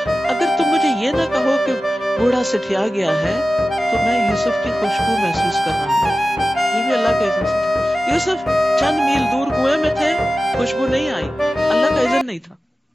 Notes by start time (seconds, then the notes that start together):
Already playing: C3 G3 C5 D5 F5
0.06 D#5, frame drum
0.24 F5
0.40 G5
0.58 G5, frame drum
0.76 frame drum
0.95 frame drum
1.12 C5, frame drum
1.30 D5
1.38 D#5
1.44 D5
1.66 C5, frame drum
1.83 D5, frame drum
1.99 D5, frame drum
2.17 C5, frame drum
2.54 frame drum
2.70 frame drum
3.06 D5
3.24 C3 G3 D#5, frame drum
3.58 D#5, frame drum
3.70 G5
3.77 F5
3.94 frame drum
4.11 F5
4.28 D#5, frame drum
4.47 D5
4.64 D#5, frame drum
4.82 G5
4.98 G5, frame drum
5.15 G#5
5.33 G5, frame drum
5.50 G5
5.69 frame drum
5.86 A#5
6.02 G#5, frame drum
6.10 G5
6.17 G#5
6.37 G5, frame drum
6.55 F5, frame drum
6.66 F5
6.78 F5
6.89 D#5
7.07 D#5, frame drum
7.25 D5
7.40 C3 G3 D#5, frame drum
7.75 frame drum
7.94 F5
8.11 frame drum
8.46 D#5, frame drum
8.64 F5
8.81 G5, frame drum
8.98 G#5
9.15 F5, frame drum
9.49 D#5, frame drum
9.84 D#5, frame drum
9.96 G5
10.01 F5
10.18 F5, frame drum
10.36 G5
10.54 C5, frame drum
10.87 frame drum
11.05 frame drum
11.22 frame drum
11.38 D4 D5
11.54 C3 G3 D#4 D#5, frame drum
11.89 D#5, frame drum
12.06 F4 F5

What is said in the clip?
اگر تم مجھے یہ نہ کہو کہ بوڑھا سٹیا گیا ہے، تو میں یوسف کی خوشبو محسوس کر رہا ہوں۔ یہ بھی اللہ کا عزن سے تھا۔ یوسف چند میل دور کنویں میں تھے، خوشبو نہیں آئی۔ اللہ کا عزن نہیں تھا۔